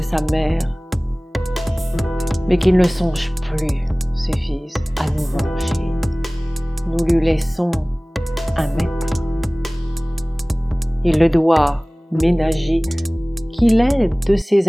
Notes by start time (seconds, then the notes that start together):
Already playing: E1 E3 E4 G4 B4
0.18 closed hi-hat
0.28 E1, closed hi-hat
0.50 E1
0.60 closed hi-hat
0.92 E1, kick, closed hi-hat
1.35 E1 B4, kick, cross-stick
1.46 closed hi-hat
1.56 E5, snare
1.67 E1, kick, closed hi-hat
1.77 E1, open hi-hat
1.93 E3 E4
1.99 E1 G4, kick, closed hi-hat
2.04 B4
2.20 closed hi-hat
2.27 E1, kick, closed hi-hat
2.34 closed hi-hat
2.52 G1
2.63 E1, kick, closed hi-hat
2.84 snare
3.16 closed hi-hat
3.37 closed hi-hat
3.58 closed hi-hat
3.69 E1, closed hi-hat
3.90 E1
4.01 closed hi-hat
4.33 E1, kick, closed hi-hat
4.75 E1, kick, cross-stick
4.86 closed hi-hat
4.97 E2, snare
5.07 E1, kick, closed hi-hat
5.18 E1, open hi-hat
5.34 E3 E4
5.39 E1 G4, kick, closed hi-hat
5.45 B4
5.60 E2, closed hi-hat
5.68 E1, kick, closed hi-hat
5.75 closed hi-hat
6.03 E1, kick, closed hi-hat
6.24 snare
6.56 closed hi-hat
6.78 closed hi-hat
6.99 closed hi-hat
7.09 E1, closed hi-hat
7.31 E1
7.41 closed hi-hat
7.73 E1, kick, closed hi-hat
8.16 E1 B4, kick, cross-stick
8.26 closed hi-hat
8.37 E5, snare
8.48 E1, kick, closed hi-hat
8.58 E1, open hi-hat
8.74 E3 E4
8.80 E1 G4, kick, closed hi-hat
8.85 B4
9.01 closed hi-hat
9.08 E1, kick, closed hi-hat
9.15 closed hi-hat
9.33 G1
9.43 E1, kick, closed hi-hat
9.65 snare
9.97 closed hi-hat
10.18 closed hi-hat
10.39 closed hi-hat
10.50 E1, closed hi-hat
10.71 E1
10.82 closed hi-hat
11.14 E1, kick, closed hi-hat
11.56 E1, kick, cross-stick
11.67 closed hi-hat
12.15 E3 E4
12.20 E1 G4, closed hi-hat
12.26 B4
12.52 closed hi-hat
12.84 E2, closed hi-hat
12.91 closed hi-hat
12.98 closed hi-hat
13.05 closed hi-hat
13.16 E1
13.37 closed hi-hat
13.58 E1
13.69 closed hi-hat
13.90 E1, closed hi-hat
14.12 E1
14.22 closed hi-hat